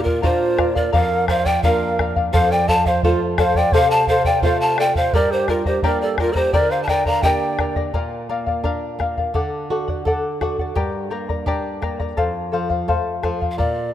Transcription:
Already playing: nylon-string guitar A#2
0.02 quena F4, pan flute A#4, charango F5, bombo low
0.06 charango D5
0.22 nylon-string guitar A#3 D4 F4, quena F#4, charango A#4 D5 F5, pan flute C5, bombo low
0.27 quena F4
0.57 charango A#4 D5 F5, bombo rim, bombo low
0.75 quena A#4, pan flute D5, charango D5 F5, bombo low
0.92 nylon-string guitar F2, charango A#4 D5 F5, quena C5, pan flute F5, bombo low
0.98 quena A#4
1.28 charango A#4 D5 F5, quena C5, pan flute F5, bombo rim, bombo low
1.46 quena D5, charango D5 F5, pan flute G5, bombo low
1.63 nylon-string guitar A#3 D4 F4, quena A#4, charango A#4 D5 F5, pan flute F5, bombo low
1.99 charango A#4 D5 F5, bombo rim, bombo low
2.16 charango D5 F5, bombo low
2.33 nylon-string guitar F2, charango A4 C5 F5, quena C5, pan flute F5, bombo low
2.52 quena D5, pan flute G5
2.68 charango A4 C5 F5, quena F5, pan flute A5, bombo low
2.86 quena C5, charango C5 F5, pan flute F5, bombo low
3.03 nylon-string guitar A3 C4 F4, quena F4, charango A4 C5 F5, pan flute C5, bombo low
3.38 charango A4 C5 F5, quena D5, pan flute F5, bombo rim, bombo low
3.42 quena C5
3.55 charango C5 F5, quena D5, pan flute G5, bombo low
3.72 nylon-string guitar C3, charango A4 C5 F5, quena C5, pan flute F5, bombo low
3.90 quena F5, pan flute A5
4.07 charango A4 C5 F5, quena C5, pan flute F5, bombo low
4.25 quena D5, charango F5, pan flute G5, bombo low
4.29 charango C5
4.42 nylon-string guitar A3 C4 F4, charango A4 C5 F5, quena C5, pan flute F5, bombo low
4.61 quena F5, pan flute A5
4.78 charango A4 C5 F5, quena D5, pan flute G5, bombo rim
4.95 quena C5, charango C5 F5, pan flute F5, bombo low
5.13 nylon-string guitar G2, charango G4 A#4 D5 G5 A#5, quena A#4, pan flute D5, bombo low
5.31 quena G4, pan flute C5
5.48 quena F4, pan flute A#4, charango A#4 D5 G5 A#5, bombo rim, bombo low
5.65 quena G4, charango A#4 D5 A#5, pan flute C5, bombo low
5.83 nylon-string guitar A#3 D4 G4, charango G4 A#4 D5 G5 A#5, quena A#4, pan flute D5, bombo low
6.02 quena A4, pan flute D5
6.18 quena F4, pan flute A#4, charango A#4 D5 G5 A#5, bombo rim, bombo low
6.32 quena A#4, pan flute C5 D5, bombo low
6.37 quena G4, charango A#4 D5 A#5
6.53 nylon-string guitar D3, charango G4 A#4 D5 G5 A#5, quena A#4, pan flute D5, bombo low
6.71 quena C5, pan flute F5
6.83 quena F5, pan flute A5
6.88 charango A#4 D5 G5 A#5, quena D5, pan flute G5, bombo rim, bombo low
7.06 charango A#4 D5 A#5, quena F5, pan flute A#5, bombo low
7.22 nylon-string guitar A#3 D4 G4, charango G4 A#4 D5 G5 A#5, quena D#5, pan flute G5, bombo low
7.28 quena D5
7.59 charango A#4 D5 G5 A#5, bombo rim, bombo low
7.76 charango A#4 D5 A#5, bombo low
7.94 nylon-string guitar A#2, charango A#4 D5 F5, bombo low
8.29 nylon-string guitar A#3, charango A#4 D5 F5
8.46 charango D5 F5, bombo low
8.64 nylon-string guitar D4, charango A#4 D5 F5, bombo low
8.99 nylon-string guitar A#3, charango A#4 D5 F5, bombo rim, bombo low
9.17 charango D5 F5, bombo low
9.34 nylon-string guitar D3, charango A4 D5 F#5, bombo low
9.70 nylon-string guitar F#4, charango A4 D5 F#5
9.88 charango D5 F#5, bombo low
10.05 nylon-string guitar A4, charango A4 D5 F#5, bombo low
10.41 nylon-string guitar F#4, charango A4 D5 F#5, bombo rim, bombo low
10.59 charango D5 F#5, bombo low
10.75 nylon-string guitar G2, charango G4 A#4 D5 G5 A#5, bombo low
11.10 nylon-string guitar A#3, charango A#4 D5 G5 A#5
11.29 charango A#4 D5 A#5, bombo low
11.46 nylon-string guitar D4, charango G4 A#4 D5 G5 A#5, bombo low
11.82 nylon-string guitar A#3, charango A#4 D5 G5 A#5, bombo rim, bombo low
12.00 charango A#4 D5 A#5, bombo low
12.17 nylon-string guitar F2, charango A4 C5 F5, bombo low
12.52 nylon-string guitar F3, charango A4 C5 F5
12.70 charango C5 F5, bombo low
12.88 nylon-string guitar A3, charango A4 C5 F5, bombo low
13.23 nylon-string guitar F3, charango A4 C5 F5, bombo rim, bombo low
13.41 charango C5 F5, bombo low
13.51 pan flute F5
13.58 nylon-string guitar A#2, charango A#4 D5 F5, pan flute D5, bombo low

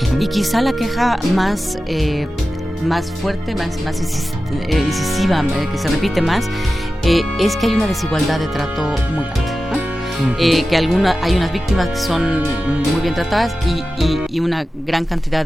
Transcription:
Already playing: tonewheel organ A#4
0.03 fingered electric bass D#2, grand piano D#3 A#3 D#4 F#4 C#5, tonewheel organ C#5 D#5 C#6, kick, closed hi-hat
0.08 alto saxophone A#4
0.44 closed hi-hat
0.82 closed hi-hat
1.20 grand piano A#3 D#4 F4 C#5, snare, closed hi-hat
1.27 grand piano F#3, alto saxophone F4
1.61 closed hi-hat
1.66 alto saxophone F#4
2.00 fingered electric bass E2, kick, closed hi-hat
2.06 alto saxophone G#4
2.36 fingered electric bass F2, grand piano A3 D#4 F4 C5, tonewheel organ A4 F5 C6, kick, closed hi-hat
2.44 alto saxophone A4
2.77 closed hi-hat
3.15 snare, closed hi-hat
3.54 grand piano A3 D#4 F4 A4, snare
3.76 snare
3.93 high tom
4.13 mid tom
4.33 fingered electric bass F2, mid tom
4.53 floor tom
4.70 fingered electric bass F#2, grand piano A#3 C#4 F#4 C#5, saxophone section A#3 C#4 F#4, tonewheel organ A#4 C#5 F#5 C#6, kick, crash
5.10 ride, tambourine
5.49 saxophone section G#4, ride, tambourine
5.87 fingered electric bass G#1, grand piano G#2 G#3 C4 F#4 A#4, saxophone section D#4 F#4 A#4, tonewheel organ G#4 C5 A#5, snare, ride, tambourine
6.26 ride
6.65 fingered electric bass E1, saxophone section A#4, kick, ride, tambourine
7.03 fingered electric bass F1, grand piano G#3 C#4 F4 C#5, saxophone section F4 G#4 C#5, tonewheel organ C#5 F5 C#6, kick, ride
7.42 ride, tambourine
7.80 saxophone section A#4, ride, tambourine
8.18 grand piano G#3 C#4 F4 G#4, saxophone section C#4 F4 G#4, snare, ride, tambourine
8.28 grand piano A#4
8.59 ride
8.97 fingered electric bass A1, kick, ride, tambourine
9.34 fingered electric bass A#1, grand piano A#2 A#3 C#4 C5 F5, saxophone section A#3 C#4 F4, tonewheel organ A#4 F5, kick, ride
9.44 grand piano C#5
9.74 saxophone section F#4, ride, tambourine
10.12 saxophone section G#4, ride, tambourine
10.50 fingered electric bass F1, grand piano A3 D#4 F4 C5, saxophone section C4 A4, tonewheel organ A4 D#5 C6, snare, ride, tambourine
10.54 saxophone section D#4
10.91 ride
11.29 fingered electric bass E1, saxophone section A4, kick, ride, tambourine
11.66 fingered electric bass F1, grand piano A#3 C#4 F4 C5, kick, ride
11.70 saxophone section C#4 F4 A#4, tonewheel organ A#4 C#5 C#6
11.75 grand piano C#5
12.07 ride, tambourine
12.45 saxophone section A#4, snare, ride, tambourine
12.82 fingered electric bass F1, grand piano A3 C4 F4 C5, tonewheel organ A4 C5 C6, snare, ride, tambourine
12.87 saxophone section C4 F4 A4
13.24 ride
13.61 fingered electric bass D2, kick, ride, tambourine
13.99 fingered electric bass D#2, grand piano D#3 A#3 D#4 F#4 D#5, saxophone section A#3 D#4, tonewheel organ A#4 D#5 F#5 D#6, kick, ride
14.03 saxophone section F#4

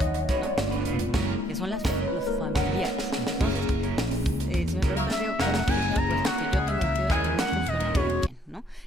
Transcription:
Already playing: tine electric piano F#3 B3 D#4 C#5 E5 F#5 G#5
0.00 fingered electric bass D#2, tine electric piano D#5, kick, closed hi-hat, low conga
0.14 muted clean electric guitar stroke, closed hi-hat
0.29 clean electric guitar G#3 D#4 F#4 B4, tine electric piano C#5, kick, snare, closed hi-hat, muted conga
0.43 tine electric piano D5, muted clean electric guitar stroke, closed hi-hat
0.57 fingered electric bass G1, tine electric piano A3 B3 F4, muted clean electric guitar stroke, snare, high conga
0.71 clean electric guitar A3 D4 F4 B4, closed hi-hat
0.85 fingered electric bass F1, clean electric guitar A3 D4 F4 B4, closed hi-hat
0.99 muted clean electric guitar stroke, closed hi-hat, high conga
1.14 fingered electric bass F#1, clean electric guitar F#3 C#4 E4 A#4, tine electric piano G#3 A#3 E4, kick, snare, crash
1.71 tine electric piano D#5
1.84 fingered electric bass F#1, clean electric guitar F#3 C#4 E4 A#4, kick, snare
1.89 tine electric piano C#5
2.08 tine electric piano B4
2.27 tine electric piano G#3 A#3 E4 A#4
2.55 fingered electric bass F#1, clean electric guitar F#3 C#4 E4 A#4, tine electric piano F#5, kick, snare, crash
2.84 snare
2.99 snare
3.13 snare
3.27 snare
3.40 fingered electric bass F#1, clean electric guitar F#3 C#4 E4 A#4, tine electric piano A#3 C#4 E4 G#4, kick, crash, muted conga
3.55 closed hi-hat
3.69 fingered electric bass F#1, muted clean electric guitar stroke, kick, closed hi-hat, muted conga
3.83 clean electric guitar F#3 C#4 E4 A#4, closed hi-hat
3.97 fingered electric bass A#1, snare, high conga
4.11 muted clean electric guitar stroke, closed hi-hat
4.26 fingered electric bass C#2, kick, closed hi-hat, low conga
4.40 muted clean electric guitar stroke, closed hi-hat
4.54 fingered electric bass E2, muted clean electric guitar stroke, kick, closed hi-hat, low conga
4.68 muted clean electric guitar stroke, closed hi-hat
4.82 fingered electric bass C#2, clean electric guitar F#3 C#4 E4 A#4, kick, snare, closed hi-hat, muted conga
4.96 horn section F#3 A#3 E4 A#4, muted clean electric guitar stroke, closed hi-hat
5.10 analog synth lead E5, muted clean electric guitar stroke, snare, high conga
5.24 muted clean electric guitar stroke
5.39 fingered electric bass F1, clean electric guitar F#3 C#4 E4 A#4, horn section F#3 A#3 E4 A#4, analog synth lead F#5, snare
5.53 muted clean electric guitar stroke, snare, high conga
5.67 fingered electric bass F#1, clean electric guitar G#3 C#4 E4 A#4, tine electric piano A#3 C#4 E4 G#4, analog synth lead G#5, kick, crash, muted conga
5.81 muted clean electric guitar stroke, ride
5.96 fingered electric bass F#1, analog synth lead A#5, muted clean electric guitar stroke, kick, ride, muted conga
6.10 horn section C#3 E3 A#3 E4, clean electric guitar G#3 C#4 E4 A#4, ride
6.24 horn section C#3 F#3 A#3 F#4, analog synth lead F#5, muted clean electric guitar stroke, snare, ride, high conga
6.38 clean electric guitar G#3 C#4 E4 A#4, ride
6.53 fingered electric bass C#2, horn section E3 G#3 C#4 G#4, muted clean electric guitar stroke, kick, ride
6.67 analog synth lead E5, muted clean electric guitar stroke, ride
6.81 fingered electric bass C#2, horn section E3 A#3 C#4 A#4, muted clean electric guitar stroke, kick, ride, low conga
6.95 muted clean electric guitar stroke, ride
7.09 fingered electric bass D#2, horn section E3 G#3 C#4 G#4, clean electric guitar G#3 C#4 E4 A#4, analog synth lead G#5, kick, snare, ride, muted conga
7.23 clean electric guitar G#3 C#4 E4 A#4, ride
7.37 clean electric guitar G#3 C#4 E4 A#4, analog synth lead F#5, snare, ride, high conga
7.51 fingered electric bass E2, muted clean electric guitar stroke, ride
7.66 fingered electric bass E1, analog synth lead D#5, muted clean electric guitar stroke, ride
7.80 fingered electric bass D#1, clean electric guitar G#3 C#4 E4 A#4, ride, high conga
7.94 fingered electric bass E1, clean electric guitar G#3 C#4 E4 B4, tine electric piano B3 C#4 F#4 G#4, analog synth lead C#5, kick, ride, muted conga
8.08 muted clean electric guitar stroke, ride
8.22 fingered electric bass E1, muted clean electric guitar stroke, kick, ride, muted conga

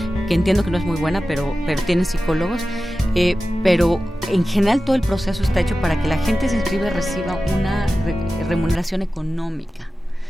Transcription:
Already playing: clean electric guitar A2 G3 C#4, cello A3
0.15 clean electric guitar G3, floor tom
0.35 floor tom
0.55 clean electric guitar G2, cello D4, kick, closed hi-hat
0.96 clean electric guitar A#3, closed hi-hat
1.21 cello C#4
1.36 clean electric guitar D4, closed hi-hat
1.41 cello D4
1.77 clean electric guitar A#3, cross-stick, closed hi-hat
1.81 cello A#3
2.18 clean electric guitar D4, closed hi-hat
2.59 clean electric guitar A#3, closed hi-hat
2.99 clean electric guitar A2, cello A3, kick, closed hi-hat
3.40 clean electric guitar A3, closed hi-hat
3.81 clean electric guitar D4, kick, closed hi-hat
4.22 clean electric guitar A2, cross-stick, closed hi-hat
4.62 clean electric guitar C#4, cross-stick, closed hi-hat
5.03 clean electric guitar G3, kick, closed hi-hat
5.43 fretless electric bass E1, clean electric guitar E2, steel-string acoustic guitar G3, cello B3, kick, crash
5.64 clean electric guitar B3
5.84 steel-string acoustic guitar G3, cello D4, clean electric guitar E4, closed hi-hat
6.05 clean electric guitar B3
6.25 steel-string acoustic guitar B3, cello C#4, clean electric guitar E4, closed hi-hat
6.46 clean electric guitar G3
6.65 clean electric guitar E2, steel-string acoustic guitar G3, cross-stick, closed hi-hat
6.87 clean electric guitar B3
7.06 steel-string acoustic guitar E4, clean electric guitar E4, closed hi-hat
7.28 clean electric guitar B3
7.47 fretless electric bass C#2, steel-string acoustic guitar B3, cello B3, clean electric guitar E4, closed hi-hat
7.69 clean electric guitar G3
7.88 fretless electric bass F#1, steel-string acoustic guitar E3, clean electric guitar F#3, cello A3, kick, closed hi-hat
8.10 clean electric guitar C#4
8.28 steel-string acoustic guitar E3, clean electric guitar E4, closed hi-hat
8.51 clean electric guitar C#4
8.69 steel-string acoustic guitar A3, clean electric guitar E4, kick, closed hi-hat

